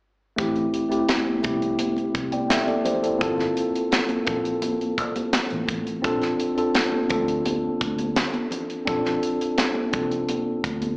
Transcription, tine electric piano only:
0, 0, Header, 1, 2, 480
1, 0, Start_track
1, 0, Tempo, 707547
1, 257, Time_signature, 4, 2, 24, 8
1, 7439, End_track
2, 0, Start_track
2, 0, Title_t, "Tine electric piano"
2, 0, Program_c, 0, 4
2, 247, Note_on_c, 0, 57, 91
2, 256, Note_on_c, 0, 60, 91
2, 261, Note_on_c, 0, 64, 88
2, 266, Note_on_c, 0, 67, 103
2, 394, Control_c, 0, 64, 127
2, 591, Note_off_c, 0, 57, 0
2, 595, Note_off_c, 0, 60, 0
2, 597, Note_off_c, 0, 64, 0
2, 600, Note_off_c, 0, 67, 0
2, 602, Note_on_c, 0, 57, 67
2, 609, Note_on_c, 0, 60, 65
2, 615, Note_on_c, 0, 64, 66
2, 621, Note_on_c, 0, 67, 76
2, 948, Note_off_c, 0, 57, 0
2, 951, Note_off_c, 0, 60, 0
2, 954, Note_off_c, 0, 64, 0
2, 957, Note_off_c, 0, 67, 0
2, 964, Note_on_c, 0, 57, 74
2, 971, Note_on_c, 0, 60, 65
2, 980, Note_on_c, 0, 64, 63
2, 986, Note_on_c, 0, 67, 78
2, 1458, Note_off_c, 0, 64, 0
2, 1461, Note_off_c, 0, 67, 0
2, 1576, Note_on_c, 0, 79, 53
2, 1581, Note_on_c, 0, 74, 46
2, 1690, Note_off_c, 0, 79, 0
2, 1693, Note_off_c, 0, 74, 0
2, 1694, Note_on_c, 0, 76, 59
2, 1699, Note_on_c, 0, 69, 53
2, 1809, Note_off_c, 0, 69, 0
2, 1809, Note_off_c, 0, 76, 0
2, 1813, Note_on_c, 0, 74, 62
2, 1817, Note_on_c, 0, 69, 55
2, 1873, Note_off_c, 0, 57, 0
2, 1876, Note_off_c, 0, 60, 0
2, 1928, Note_off_c, 0, 74, 0
2, 1930, Note_off_c, 0, 69, 0
2, 1932, Note_on_c, 0, 72, 62
2, 1940, Note_on_c, 0, 67, 51
2, 2048, Note_off_c, 0, 72, 0
2, 2052, Note_off_c, 0, 67, 0
2, 2054, Note_on_c, 0, 69, 58
2, 2060, Note_on_c, 0, 64, 48
2, 2160, Note_on_c, 0, 58, 95
2, 2164, Note_on_c, 0, 60, 90
2, 2170, Note_off_c, 0, 69, 0
2, 2174, Note_on_c, 0, 65, 88
2, 2178, Note_on_c, 0, 69, 103
2, 2184, Control_c, 0, 64, 0
2, 2286, Note_off_c, 0, 64, 0
2, 2302, Control_c, 0, 64, 127
2, 2845, Note_off_c, 0, 58, 0
2, 2847, Note_off_c, 0, 60, 0
2, 2852, Note_off_c, 0, 65, 0
2, 2854, Note_off_c, 0, 69, 0
2, 2881, Note_on_c, 0, 58, 71
2, 2889, Note_on_c, 0, 60, 66
2, 2897, Note_on_c, 0, 65, 63
2, 2902, Note_on_c, 0, 69, 79
2, 3791, Note_off_c, 0, 58, 0
2, 3795, Note_off_c, 0, 60, 0
2, 3799, Note_off_c, 0, 65, 0
2, 3802, Note_off_c, 0, 69, 0
2, 4083, Note_on_c, 0, 60, 97
2, 4090, Note_on_c, 0, 62, 88
2, 4100, Note_on_c, 0, 65, 93
2, 4102, Control_c, 0, 64, 0
2, 4106, Note_on_c, 0, 69, 106
2, 4207, Control_c, 0, 64, 127
2, 4428, Note_off_c, 0, 60, 0
2, 4431, Note_off_c, 0, 62, 0
2, 4436, Note_off_c, 0, 65, 0
2, 4439, Note_off_c, 0, 69, 0
2, 4445, Note_on_c, 0, 60, 73
2, 4453, Note_on_c, 0, 62, 61
2, 4462, Note_on_c, 0, 65, 66
2, 4466, Note_on_c, 0, 69, 82
2, 4789, Note_off_c, 0, 60, 0
2, 4793, Note_off_c, 0, 62, 0
2, 4797, Note_off_c, 0, 65, 0
2, 4799, Note_off_c, 0, 69, 0
2, 4804, Note_on_c, 0, 60, 73
2, 4812, Note_on_c, 0, 62, 65
2, 4820, Note_on_c, 0, 65, 65
2, 4826, Note_on_c, 0, 69, 84
2, 5713, Note_off_c, 0, 60, 0
2, 5717, Note_off_c, 0, 62, 0
2, 5721, Note_off_c, 0, 65, 0
2, 5724, Note_off_c, 0, 69, 0
2, 6006, Note_on_c, 0, 60, 91
2, 6012, Note_on_c, 0, 62, 89
2, 6020, Note_on_c, 0, 65, 82
2, 6026, Note_on_c, 0, 69, 113
2, 6688, Note_off_c, 0, 60, 0
2, 6692, Note_off_c, 0, 62, 0
2, 6696, Note_off_c, 0, 65, 0
2, 6698, Note_off_c, 0, 69, 0
2, 6726, Note_on_c, 0, 60, 70
2, 6734, Note_on_c, 0, 62, 64
2, 6741, Note_on_c, 0, 65, 65
2, 6747, Note_on_c, 0, 69, 76
2, 7439, Note_off_c, 0, 60, 0
2, 7439, Note_off_c, 0, 62, 0
2, 7439, Note_off_c, 0, 65, 0
2, 7439, Note_off_c, 0, 69, 0
2, 7439, End_track
0, 0, End_of_file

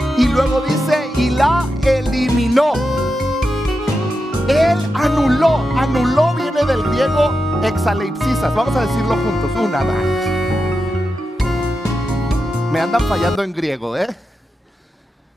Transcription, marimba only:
0, 0, Header, 1, 2, 480
1, 0, Start_track
1, 0, Tempo, 455927
1, 243, Time_signature, 7, 3, 24, 8
1, 14060, End_track
2, 0, Start_track
2, 0, Title_t, "Marimba"
2, 0, Program_c, 0, 12
2, 0, Note_on_c, 0, 61, 76
2, 161, Note_off_c, 0, 61, 0
2, 239, Note_on_c, 0, 63, 82
2, 401, Note_off_c, 0, 63, 0
2, 483, Note_on_c, 0, 63, 85
2, 644, Note_off_c, 0, 63, 0
2, 719, Note_on_c, 0, 61, 80
2, 882, Note_off_c, 0, 61, 0
2, 960, Note_on_c, 0, 63, 79
2, 1122, Note_off_c, 0, 63, 0
2, 1204, Note_on_c, 0, 66, 76
2, 1365, Note_off_c, 0, 66, 0
2, 1451, Note_on_c, 0, 61, 74
2, 1770, Note_off_c, 0, 61, 0
2, 1929, Note_on_c, 0, 63, 91
2, 2249, Note_off_c, 0, 63, 0
2, 2407, Note_on_c, 0, 60, 87
2, 2728, Note_off_c, 0, 60, 0
2, 2883, Note_on_c, 0, 68, 78
2, 3045, Note_off_c, 0, 68, 0
2, 3131, Note_on_c, 0, 66, 69
2, 3290, Note_off_c, 0, 66, 0
2, 3367, Note_on_c, 0, 61, 79
2, 3527, Note_off_c, 0, 61, 0
2, 3608, Note_on_c, 0, 63, 98
2, 3767, Note_off_c, 0, 63, 0
2, 3845, Note_on_c, 0, 63, 75
2, 4005, Note_off_c, 0, 63, 0
2, 4079, Note_on_c, 0, 60, 78
2, 4241, Note_off_c, 0, 60, 0
2, 4318, Note_on_c, 0, 63, 80
2, 4480, Note_off_c, 0, 63, 0
2, 4555, Note_on_c, 0, 66, 78
2, 4719, Note_off_c, 0, 66, 0
2, 4798, Note_on_c, 0, 63, 79
2, 5121, Note_off_c, 0, 63, 0
2, 5287, Note_on_c, 0, 61, 86
2, 5607, Note_off_c, 0, 61, 0
2, 5767, Note_on_c, 0, 61, 72
2, 5926, Note_off_c, 0, 61, 0
2, 6009, Note_on_c, 0, 60, 72
2, 6167, Note_off_c, 0, 60, 0
2, 6247, Note_on_c, 0, 63, 67
2, 6567, Note_off_c, 0, 63, 0
2, 6725, Note_on_c, 0, 61, 67
2, 6885, Note_off_c, 0, 61, 0
2, 6967, Note_on_c, 0, 63, 88
2, 7126, Note_off_c, 0, 63, 0
2, 7210, Note_on_c, 0, 66, 82
2, 7368, Note_off_c, 0, 66, 0
2, 7448, Note_on_c, 0, 63, 67
2, 7767, Note_off_c, 0, 63, 0
2, 7926, Note_on_c, 0, 65, 74
2, 8085, Note_off_c, 0, 65, 0
2, 8160, Note_on_c, 0, 66, 65
2, 8321, Note_off_c, 0, 66, 0
2, 8402, Note_on_c, 0, 63, 71
2, 8563, Note_off_c, 0, 63, 0
2, 8642, Note_on_c, 0, 61, 85
2, 8963, Note_off_c, 0, 61, 0
2, 9129, Note_on_c, 0, 61, 76
2, 9287, Note_off_c, 0, 61, 0
2, 9368, Note_on_c, 0, 60, 79
2, 9527, Note_off_c, 0, 60, 0
2, 9612, Note_on_c, 0, 63, 77
2, 9930, Note_off_c, 0, 63, 0
2, 10088, Note_on_c, 0, 61, 66
2, 10246, Note_off_c, 0, 61, 0
2, 10329, Note_on_c, 0, 63, 83
2, 10487, Note_off_c, 0, 63, 0
2, 10569, Note_on_c, 0, 66, 76
2, 10727, Note_off_c, 0, 66, 0
2, 10806, Note_on_c, 0, 63, 76
2, 11126, Note_off_c, 0, 63, 0
2, 11284, Note_on_c, 0, 65, 75
2, 11444, Note_off_c, 0, 65, 0
2, 11529, Note_on_c, 0, 66, 70
2, 11687, Note_off_c, 0, 66, 0
2, 11773, Note_on_c, 0, 63, 68
2, 11930, Note_off_c, 0, 63, 0
2, 12012, Note_on_c, 0, 61, 89
2, 12330, Note_off_c, 0, 61, 0
2, 12488, Note_on_c, 0, 61, 73
2, 12647, Note_off_c, 0, 61, 0
2, 12724, Note_on_c, 0, 60, 71
2, 12884, Note_off_c, 0, 60, 0
2, 12965, Note_on_c, 0, 63, 80
2, 13286, Note_off_c, 0, 63, 0
2, 13446, Note_on_c, 0, 61, 68
2, 13606, Note_off_c, 0, 61, 0
2, 13680, Note_on_c, 0, 63, 95
2, 13842, Note_off_c, 0, 63, 0
2, 13920, Note_on_c, 0, 66, 72
2, 14060, Note_off_c, 0, 66, 0
2, 14060, End_track
0, 0, End_of_file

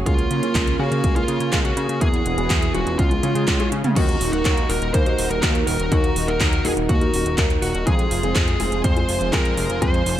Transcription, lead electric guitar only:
0, 0, Header, 1, 2, 480
1, 0, Start_track
1, 0, Tempo, 487805
1, 62, Time_signature, 4, 2, 24, 8
1, 10028, End_track
2, 0, Start_track
2, 0, Title_t, "Lead electric guitar"
2, 0, Program_c, 0, 29
2, 61, Note_on_c, 0, 65, 83
2, 742, Note_off_c, 0, 65, 0
2, 782, Note_on_c, 0, 66, 97
2, 1117, Note_off_c, 0, 66, 0
2, 1142, Note_on_c, 0, 65, 91
2, 1477, Note_off_c, 0, 65, 0
2, 1502, Note_on_c, 0, 65, 95
2, 1551, Note_off_c, 0, 65, 0
2, 1623, Note_on_c, 0, 66, 99
2, 1957, Note_off_c, 0, 66, 0
2, 1982, Note_on_c, 0, 68, 104
2, 2698, Note_off_c, 0, 68, 0
2, 2702, Note_on_c, 0, 66, 93
2, 2938, Note_off_c, 0, 66, 0
2, 2942, Note_on_c, 0, 65, 87
2, 3622, Note_off_c, 0, 65, 0
2, 3899, Note_on_c, 0, 66, 90
2, 4248, Note_off_c, 0, 66, 0
2, 4260, Note_on_c, 0, 66, 94
2, 4618, Note_on_c, 0, 70, 97
2, 4632, Note_off_c, 0, 66, 0
2, 4843, Note_off_c, 0, 70, 0
2, 4858, Note_on_c, 0, 72, 114
2, 5217, Note_off_c, 0, 72, 0
2, 5221, Note_on_c, 0, 70, 101
2, 5326, Note_off_c, 0, 70, 0
2, 5338, Note_on_c, 0, 70, 106
2, 5403, Note_off_c, 0, 70, 0
2, 5578, Note_on_c, 0, 70, 98
2, 5820, Note_on_c, 0, 66, 94
2, 5827, Note_off_c, 0, 70, 0
2, 6178, Note_on_c, 0, 70, 95
2, 6192, Note_off_c, 0, 66, 0
2, 6539, Note_on_c, 0, 68, 88
2, 6551, Note_off_c, 0, 70, 0
2, 6604, Note_off_c, 0, 68, 0
2, 6781, Note_on_c, 0, 66, 83
2, 7228, Note_off_c, 0, 66, 0
2, 7500, Note_on_c, 0, 66, 86
2, 7724, Note_off_c, 0, 66, 0
2, 7742, Note_on_c, 0, 68, 92
2, 8208, Note_off_c, 0, 68, 0
2, 8220, Note_on_c, 0, 68, 96
2, 8667, Note_off_c, 0, 68, 0
2, 8702, Note_on_c, 0, 72, 114
2, 9148, Note_off_c, 0, 72, 0
2, 9184, Note_on_c, 0, 70, 108
2, 9659, Note_off_c, 0, 70, 0
2, 9663, Note_on_c, 0, 72, 94
2, 10028, Note_off_c, 0, 72, 0
2, 10028, End_track
0, 0, End_of_file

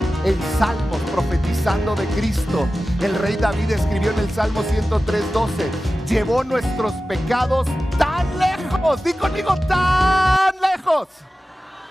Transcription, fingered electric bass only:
0, 0, Header, 1, 3, 480
1, 0, Start_track
1, 0, Tempo, 519031
1, 1574, Time_signature, 4, 2, 24, 8
1, 9584, End_track
2, 0, Start_track
2, 0, Title_t, "Fingered electric bass"
2, 0, Program_c, 0, 33
2, 20, Note_on_c, 0, 39, 79
2, 200, Note_off_c, 0, 39, 0
2, 493, Note_on_c, 0, 37, 92
2, 764, Note_off_c, 0, 37, 0
2, 852, Note_on_c, 0, 39, 103
2, 946, Note_off_c, 0, 39, 0
2, 1087, Note_on_c, 0, 34, 109
2, 1183, Note_off_c, 0, 34, 0
2, 1221, Note_on_c, 0, 39, 88
2, 1489, Note_off_c, 0, 39, 0
2, 1578, Note_on_c, 0, 41, 99
2, 1669, Note_off_c, 0, 41, 0
2, 1697, Note_on_c, 0, 41, 96
2, 1966, Note_off_c, 0, 41, 0
2, 2054, Note_on_c, 0, 36, 99
2, 2235, Note_off_c, 0, 36, 0
2, 2289, Note_on_c, 0, 53, 91
2, 2472, Note_off_c, 0, 53, 0
2, 2529, Note_on_c, 0, 53, 94
2, 2624, Note_off_c, 0, 53, 0
2, 2657, Note_on_c, 0, 53, 96
2, 2745, Note_off_c, 0, 53, 0
2, 2901, Note_on_c, 0, 53, 94
2, 3081, Note_off_c, 0, 53, 0
2, 3261, Note_on_c, 0, 39, 92
2, 3714, Note_off_c, 0, 39, 0
2, 3860, Note_on_c, 0, 41, 86
2, 4040, Note_off_c, 0, 41, 0
2, 4342, Note_on_c, 0, 39, 98
2, 4609, Note_off_c, 0, 39, 0
2, 4693, Note_on_c, 0, 41, 95
2, 4786, Note_off_c, 0, 41, 0
2, 4932, Note_on_c, 0, 36, 108
2, 5025, Note_off_c, 0, 36, 0
2, 5061, Note_on_c, 0, 41, 84
2, 5328, Note_off_c, 0, 41, 0
2, 5413, Note_on_c, 0, 39, 86
2, 5506, Note_off_c, 0, 39, 0
2, 5650, Note_on_c, 0, 34, 73
2, 5832, Note_off_c, 0, 34, 0
2, 6612, Note_on_c, 0, 51, 78
2, 6706, Note_off_c, 0, 51, 0
2, 6848, Note_on_c, 0, 39, 93
2, 6943, Note_off_c, 0, 39, 0
2, 6981, Note_on_c, 0, 39, 89
2, 7067, Note_off_c, 0, 39, 0
2, 7094, Note_on_c, 0, 51, 84
2, 7187, Note_off_c, 0, 51, 0
2, 7329, Note_on_c, 0, 37, 92
2, 7424, Note_off_c, 0, 37, 0
2, 7572, Note_on_c, 0, 37, 79
2, 7754, Note_off_c, 0, 37, 0
2, 8779, Note_on_c, 0, 39, 90
2, 8958, Note_off_c, 0, 39, 0
2, 9016, Note_on_c, 0, 39, 82
2, 9108, Note_off_c, 0, 39, 0
2, 9254, Note_on_c, 0, 41, 92
2, 9347, Note_off_c, 0, 41, 0
2, 9496, Note_on_c, 0, 36, 78
2, 9584, Note_off_c, 0, 36, 0
2, 9584, End_track
3, 0, Start_track
3, 0, Title_t, "Muted fingered electric bass strokes"
3, 976, Note_on_c, 9, 29, 37
3, 1069, Note_off_c, 9, 29, 0
3, 2779, Note_on_c, 9, 29, 39
3, 2872, Note_off_c, 9, 29, 0
3, 4822, Note_on_c, 9, 29, 41
3, 4914, Note_off_c, 9, 29, 0
3, 9584, End_track
0, 0, End_of_file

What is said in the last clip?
en Salmos, profetizando de Cristo, el rey David escribió en el Salmo 103, 12, llevó nuestros pecados tan lejos, di conmigo tan lejos.